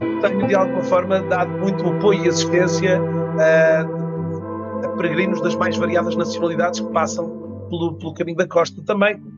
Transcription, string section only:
0.00 1.03 C3 medium
0.00 1.03 A3 medium
0.00 1.03 B4 medium
1.06 4.41 E3 medium
1.06 4.41 E4 medium
1.06 4.41 G4 medium
1.06 4.41 B4 medium
4.44 7.80 A3 medium
4.44 7.80 E4 medium
4.44 7.80 B4 medium
4.44 7.80 C5 medium

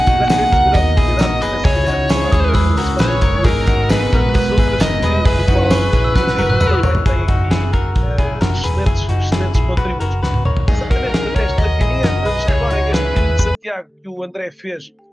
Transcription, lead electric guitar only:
0.00 0.27 F#5 medium
0.28 0.75 F#5 medium
0.74 1.41 D#5 medium
1.42 1.63 D#5 medium
1.65 2.51 C#5 medium
3.00 3.42 C#5 medium
3.45 3.90 A#4 medium
3.90 4.34 B4 medium
4.35 4.82 B4 loud
4.80 5.22 D#5 loud
5.26 6.79 B4 medium
10.91 11.33 A#4 medium
11.36 11.59 C#5 medium
11.58 12.51 D#5 medium
12.48 12.93 C#5 medium
12.93 13.55 B4 medium

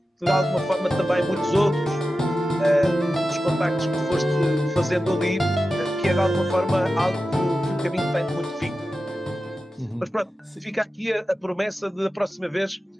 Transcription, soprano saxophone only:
0.26 0.44 F5 loud
0.43 0.59 E5 medium
0.58 0.92 D5 medium
0.91 1.38 C5 medium
1.36 1.70 A4 medium
1.73 1.86 A#4 medium
1.86 2.22 G4 medium
2.21 2.68 A4 medium
2.85 3.03 C5 medium
3.02 3.15 D5 medium
3.16 3.68 E5 medium
3.66 3.79 C5 medium
3.79 5.04 C5 medium
5.40 5.55 F5 loud
5.57 5.64 E5 medium
5.71 6.05 D5 medium
6.04 6.52 C5 medium
6.50 6.84 A4 medium
6.85 6.99 A#4 medium
6.99 7.14 G4 medium
7.33 7.78 A4 medium
7.97 8.15 F5 medium
8.14 8.30 E5 medium
8.28 8.95 D5 medium
8.93 9.90 C5 medium

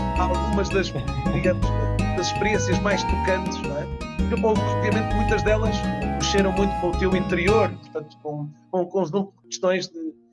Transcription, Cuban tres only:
0.00 0.33 C#4 medium
0.34 0.70 G#4 medium
0.71 1.06 C#5 medium
1.08 1.25 G#4 medium
1.26 1.61 C#5 medium
1.63 1.98 B3 medium
1.99 2.17 D#4 medium
2.18 2.53 G#4 medium
2.54 2.72 B4 medium
2.72 2.90 D#4 medium
2.91 3.26 A#3 medium
3.27 3.63 D#4 medium
3.64 3.99 A#4 medium
4.01 4.18 D#4 medium
4.19 4.54 A#4 medium
4.56 4.91 B3 medium
4.93 5.10 D#4 medium
5.11 5.46 G#4 medium
5.47 5.65 B4 medium
5.65 5.83 D#4 medium
5.83 6.19 C#4 medium
6.20 6.56 G#4 medium
6.57 6.92 C#5 medium
6.93 7.11 G#4 medium
7.12 7.47 C#5 medium
7.47 7.65 G#3 medium
7.47 7.65 D#4 medium
7.47 7.65 G#4 loud

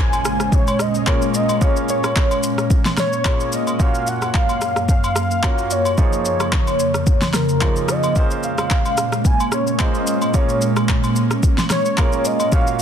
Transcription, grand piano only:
0.00 0.31 A#3 medium
0.00 0.34 C#4 medium
0.00 0.31 F4 medium
0.00 0.31 G#4 medium
0.00 0.32 C5 medium
1.07 1.52 A#3 medium
1.07 1.52 C#4 medium
1.07 1.52 F4 medium
1.07 1.52 G#4 medium
1.07 1.52 A#4 medium
1.61 2.49 A#3 medium
1.61 2.49 C#4 medium
1.61 2.49 F4 medium
1.61 2.50 G#4 medium
1.61 2.50 C#5 medium
3.25 3.70 A#3 medium
3.25 3.70 C#4 medium
3.25 3.70 F4 medium
3.25 3.70 G#4 medium
3.25 3.70 C#5 medium
3.79 4.67 A#3 medium
3.79 4.67 C#4 medium
3.79 4.68 F4 medium
3.79 4.68 F#4 medium
3.79 4.68 C#5 medium
5.43 5.88 A#3 medium
5.43 5.88 C#4 medium
5.43 5.88 F4 medium
5.43 5.88 F#4 medium
5.43 5.88 C#5 medium
5.98 6.86 F3 medium
5.98 6.86 A#3 medium
5.98 6.86 D#4 medium
5.98 6.86 F4 medium
5.98 6.86 G#4 medium
5.98 6.86 C#5 medium
7.61 8.06 F3 medium
7.61 8.06 A#3 medium
7.61 8.06 D#4 medium
7.61 8.06 F4 medium
7.61 8.07 G#4 medium
7.61 8.07 C#5 medium
8.16 9.04 A#3 medium
8.16 9.04 C#4 medium
8.16 9.04 F4 medium
8.16 9.04 G#4 medium
8.16 9.04 C5 medium
9.79 10.24 A#3 medium
9.79 10.24 C#4 medium
9.79 10.24 F4 medium
9.79 10.25 G#4 medium
9.79 10.25 C5 medium
10.34 11.22 A#3 medium
10.34 11.22 C#4 medium
10.34 11.22 F4 medium
10.34 11.22 G#4 medium
10.34 11.22 C#5 medium
11.98 12.42 A#3 medium
11.98 12.43 C#4 medium
11.98 12.43 F4 medium
11.98 12.43 G#4 medium
11.98 12.43 A#4 medium
12.52 12.82 A#3 medium
12.52 12.82 C#4 medium
12.52 12.82 F4 medium
12.52 12.82 F#4 medium
12.52 12.82 C#5 medium

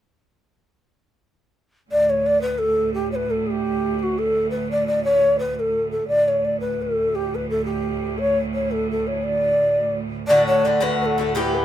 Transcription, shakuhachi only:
1.92 2.11 D5 loud
2.10 2.28 C#5 medium
2.26 2.41 D5 medium
2.41 2.60 B4 medium
2.59 2.93 A4 medium
2.94 3.11 G4 medium
3.12 3.32 B4 medium
3.12 3.17 C#5 medium
3.31 3.48 A4 medium
3.47 3.99 G4 medium
3.47 3.52 G#4 medium
3.99 4.20 F#4 medium
3.99 4.04 G4 medium
4.18 4.50 A4 medium
4.51 4.69 B4 medium
4.71 4.86 D5 medium
4.87 5.02 D5 medium
5.04 5.37 C#5 loud
5.39 5.55 B4 medium
5.55 5.61 B4 medium
5.60 5.91 A4 medium
5.91 6.07 A4 medium
6.08 6.30 D5 loud
6.28 6.46 C#5 medium
6.45 6.60 D5 medium
6.60 6.83 B4 medium
6.82 7.17 A4 medium
7.15 7.37 G4 medium
7.35 7.49 B4 medium
7.50 7.64 A4 medium
7.65 8.20 G4 medium
8.19 8.38 C#5 loud
8.54 8.73 C#5 medium
8.72 8.91 A4 medium
8.91 9.09 A4 medium
9.07 9.25 C#5 medium
9.24 9.96 D5 medium
10.28 10.46 D5 loud
10.47 10.67 C#5 medium
10.65 10.85 D5 medium
10.83 11.01 B4 medium
11.01 11.07 B4 medium
11.06 11.32 A4 medium
11.35 11.40 G#4 medium
11.39 11.56 G4 medium
11.54 11.64 B4 medium

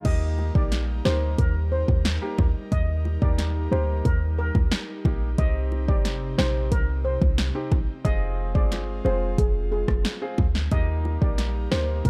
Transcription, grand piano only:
0.05 0.51 A#3 medium
0.05 0.51 D#4 medium
0.05 0.51 G4 loud
0.55 1.01 A#3 medium
0.55 1.01 D#4 medium
0.55 1.01 G4 medium
1.05 1.36 A#3 medium
1.05 1.36 D#4 medium
1.05 1.36 G4 medium
2.22 2.44 A#3 medium
2.22 2.44 D#4 medium
2.22 2.44 G4 medium
3.22 3.68 A#3 medium
3.22 3.68 D#4 medium
3.22 3.68 G4 medium
3.72 4.02 A#3 medium
3.72 4.02 D#4 medium
3.72 4.03 G4 medium
5.05 5.27 A#3 medium
5.05 5.27 D#4 medium
5.05 5.27 G4 medium
5.38 5.84 C4 medium
5.38 5.84 D#4 medium
5.38 5.85 G4 loud
5.88 6.34 C4 medium
5.88 6.34 D#4 medium
5.88 6.35 G4 medium
6.38 6.69 C4 medium
6.38 6.69 D#4 medium
6.38 6.69 G4 medium
7.55 7.77 C4 medium
7.55 7.77 D#4 medium
7.55 7.77 G4 medium
8.05 8.51 C4 medium
8.05 8.51 F4 medium
8.05 8.51 G#4 loud
8.55 9.01 C4 medium
8.55 9.01 F4 medium
8.55 9.01 G#4 medium
9.05 9.35 C4 medium
9.05 9.36 F4 medium
9.05 9.36 G#4 medium
10.22 10.44 C4 medium
10.22 10.44 F4 medium
10.22 10.44 G#4 medium
10.71 11.18 A#3 medium
10.71 11.18 D#4 medium
10.71 11.18 G4 loud
11.21 11.67 A#3 medium
11.21 11.68 D#4 medium
11.21 11.68 G4 medium
11.71 12.02 A#3 medium
11.71 12.02 D#4 medium
11.71 12.02 G4 medium

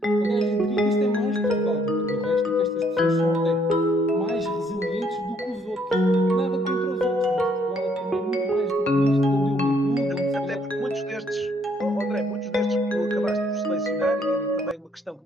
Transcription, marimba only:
0.04 0.41 G#3 medium
0.25 0.78 B4 soft
0.41 0.77 D#5 soft
0.78 1.15 G#3 medium
0.78 1.35 D#5 medium
1.15 1.34 G#4 medium
1.36 1.72 G#4 medium
1.51 2.08 D#5 medium
1.88 2.25 D#4 medium
2.09 2.62 B4 medium
2.45 2.82 D#4 medium
2.82 3.19 D#5 medium
2.98 5.89 E3 medium
2.98 3.35 E4 medium
3.19 3.72 G#5 soft
3.35 3.70 B5 medium
3.71 4.08 E4 medium
3.71 4.29 B5 medium
4.09 4.28 E5 medium
4.29 4.66 E5 medium
4.45 5.03 B5 medium
4.82 5.19 B4 medium
5.02 5.55 G#5 medium
5.39 5.76 B4 medium
5.76 6.13 B5 medium
5.93 8.83 F#3 medium
5.93 6.29 F#4 medium
6.14 6.67 A#5 soft
6.30 6.65 C#6 medium
6.66 7.03 F#4 medium
6.66 7.23 C#6 medium
7.03 7.23 F#5 medium
7.24 7.60 F#5 medium
7.40 7.97 C#6 medium
7.76 8.13 C#5 medium
7.96 8.50 A#5 medium
8.33 8.70 C#5 medium
8.70 9.07 C#6 medium
8.86 11.77 C#3 medium
8.86 9.23 C#4 medium
9.07 9.60 E5 soft
9.23 9.58 G#5 medium
9.59 9.97 C#4 medium
9.59 10.17 G#5 medium
9.97 10.16 C#5 medium
10.17 10.54 C#5 medium
10.34 10.91 G#5 medium
10.71 11.07 G#4 medium
10.91 11.44 E5 medium
11.27 11.64 G#4 medium
11.64 12.01 G#5 medium
11.80 12.53 G#3 medium
12.01 12.54 B4 medium
12.17 12.53 D#5 medium
12.54 12.91 G#3 medium
12.54 13.12 D#5 medium
12.91 13.10 G#4 medium
13.11 13.48 G#4 medium
13.28 13.85 D#5 medium
13.65 14.02 D#4 medium
13.86 14.39 B4 medium
14.22 14.59 D#4 medium
14.59 14.71 D#5 medium

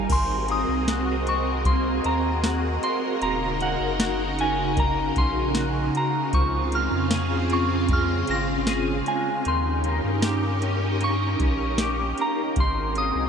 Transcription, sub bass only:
0.10 0.65 G#1 loud
0.68 2.01 C2 medium
2.05 2.79 D#2 medium
3.22 3.77 D#1 loud
3.80 5.12 F#1 medium
5.17 5.91 A#1 medium
6.33 6.89 C#2 loud
6.91 8.24 F2 medium
8.29 9.03 G#1 medium
9.46 10.01 D#2 loud
10.04 11.36 G2 medium
11.40 12.14 A#1 medium
12.57 13.12 G#1 loud
13.15 13.28 C2 medium

